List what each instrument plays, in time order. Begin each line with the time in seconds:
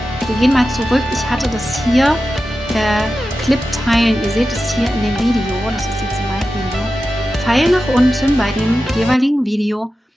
Already playing: picked electric bass D1, lead electric guitar F#5
0.03 distorted electric guitar A3 D4
0.11 distorted electric guitar A3 D4
0.18 distorted electric guitar A3 D4, lead electric guitar A5, snare, ride
0.22 picked electric bass D1, distorted electric guitar A3
0.27 distorted electric guitar D4
0.35 distorted electric guitar A3 D4
0.42 distorted electric guitar A3 D4
0.50 picked electric bass D1, distorted electric guitar A3 D4, ride
0.58 distorted electric guitar A3 D4
0.65 distorted electric guitar A3 D4
0.72 distorted electric guitar A3 D4
0.81 picked electric bass D1, distorted electric guitar A3 D4, lead electric guitar A5, ride
0.89 distorted electric guitar A3 D4
0.97 distorted electric guitar A3 D4
1.05 distorted electric guitar A3 D4
1.12 picked electric bass D1, distorted electric guitar A3 D4, ride
1.20 distorted electric guitar A3 D4
1.27 distorted electric guitar A3 D4
1.35 distorted electric guitar A3 D4, lead electric guitar E5
1.44 picked electric bass D1, distorted electric guitar A3 D4, lead electric guitar F#5, kick, ride
1.52 distorted electric guitar A3 D4
1.60 distorted electric guitar A3 D4
1.67 distorted electric guitar A3 D4
1.75 picked electric bass D1, distorted electric guitar A3 D4, lead electric guitar E5, ride
1.83 distorted electric guitar A3 D4
1.91 distorted electric guitar A3 D4
1.98 distorted electric guitar A3 D4
2.06 picked electric bass D1, distorted electric guitar A3 D4, ride
2.14 distorted electric guitar A3 D4
2.21 distorted electric guitar A3 D4
2.29 distorted electric guitar A3 D4
2.36 picked electric bass D1, distorted electric guitar A3 D4, lead electric guitar D5, kick, ride
2.45 distorted electric guitar A3 D4
2.52 distorted electric guitar A3 D4
2.60 distorted electric guitar A3 D4
2.67 picked electric bass D1, distorted electric guitar A3 D4, snare, ride
2.75 distorted electric guitar A3 D4
2.84 distorted electric guitar A3 D4
2.91 distorted electric guitar A3 D4
2.99 picked electric bass D1, distorted electric guitar A3 D4, ride
3.06 distorted electric guitar A3 D4
3.14 distorted electric guitar A3 D4
3.22 distorted electric guitar A3 D4
3.30 picked electric bass D1, distorted electric guitar A3 D4, ride
3.37 distorted electric guitar A3 D4
3.45 distorted electric guitar A3 D4
3.53 distorted electric guitar A3 D4
3.60 picked electric bass D1, distorted electric guitar A3 D4, ride
3.69 distorted electric guitar A3 D4
3.75 distorted electric guitar A3 D4
3.82 distorted electric guitar A3 D4
3.92 picked electric bass G1, distorted electric guitar D4 G4, lead electric guitar D5, kick, ride
4.00 distorted electric guitar D4 G4
4.07 distorted electric guitar D4 G4
4.15 distorted electric guitar D4 G4
4.24 picked electric bass G1, distorted electric guitar D4 G4, ride
4.31 distorted electric guitar D4 G4
4.38 distorted electric guitar D4 G4
4.45 distorted electric guitar D4 G4
4.54 picked electric bass G1, distorted electric guitar D4 G4, lead electric guitar E5, ride
4.61 distorted electric guitar D4 G4
4.69 distorted electric guitar D4 G4
4.77 distorted electric guitar D4 G4
4.85 picked electric bass G1, distorted electric guitar D4 G4, lead electric guitar F#5, kick, ride
4.93 distorted electric guitar D4 G4
4.99 distorted electric guitar D4 G4
5.08 distorted electric guitar D4 G4
5.15 picked electric bass G1, distorted electric guitar D4 G4, lead electric guitar G5, ride
5.19 snare
5.24 distorted electric guitar D4 G4
5.31 distorted electric guitar D4 G4
5.38 distorted electric guitar D4 G4
5.45 picked electric bass G1, distorted electric guitar D4 G4, ride
5.54 distorted electric guitar D4 G4
5.62 distorted electric guitar D4 G4
5.69 distorted electric guitar D4 G4, lead electric guitar F#5
5.77 picked electric bass G1, distorted electric guitar D4 G4, lead electric guitar G5, ride
5.85 distorted electric guitar D4 G4
5.92 distorted electric guitar D4 G4
6.00 distorted electric guitar D4 G4
6.07 distorted electric guitar D4 G4, ride
6.11 picked electric bass G1
6.15 distorted electric guitar D4 G4
6.23 distorted electric guitar D4 G4
6.31 distorted electric guitar D4 G4
6.40 picked electric bass G1, distorted electric guitar D4 G4, lead electric guitar F#5, kick, ride
6.47 distorted electric guitar D4 G4
6.56 distorted electric guitar D4 G4
6.63 distorted electric guitar D4 G4
6.71 picked electric bass G1, distorted electric guitar D4 G4, lead electric guitar E5, ride
6.79 distorted electric guitar D4 G4
6.85 distorted electric guitar D4 G4
6.93 distorted electric guitar D4 G4
7.02 picked electric bass G1, distorted electric guitar D4 G4, ride
7.10 distorted electric guitar D4 G4
7.17 distorted electric guitar D4 G4
7.25 distorted electric guitar D4 G4
7.33 picked electric bass G1, distorted electric guitar D4 G4, lead electric guitar D5, kick, ride
7.40 distorted electric guitar D4 G4
7.48 distorted electric guitar D4 G4
7.57 distorted electric guitar D4 G4
7.64 picked electric bass G1, distorted electric guitar D4 G4, snare, ride
7.72 distorted electric guitar D4 G4
7.78 distorted electric guitar D4 G4
7.86 distorted electric guitar D4 G4
7.95 picked electric bass G1, distorted electric guitar D4 G4, ride
8.03 distorted electric guitar D4 G4
8.11 distorted electric guitar D4 G4
8.18 distorted electric guitar D4 G4
8.26 picked electric bass G1, distorted electric guitar D4 G4, ride
8.34 distorted electric guitar D4 G4
8.42 distorted electric guitar D4 G4
8.50 distorted electric guitar D4 G4
8.58 picked electric bass A1, distorted electric guitar E4 A4, ride
8.65 distorted electric guitar E4 A4
8.73 distorted electric guitar E4 A4
8.81 distorted electric guitar E4 A4
8.88 picked electric bass A1, distorted electric guitar E4 A4, lead electric guitar C#5, kick, crash
8.96 distorted electric guitar E4 A4
9.04 distorted electric guitar E4 A4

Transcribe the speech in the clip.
Wir gehen mal zurück. Ich hatte das hier, äh, Clip teilen. Ihr seht es hier in dem Video. Das ist jetzt ein Live-Video. Pfeil nach unten bei dem jeweiligen Video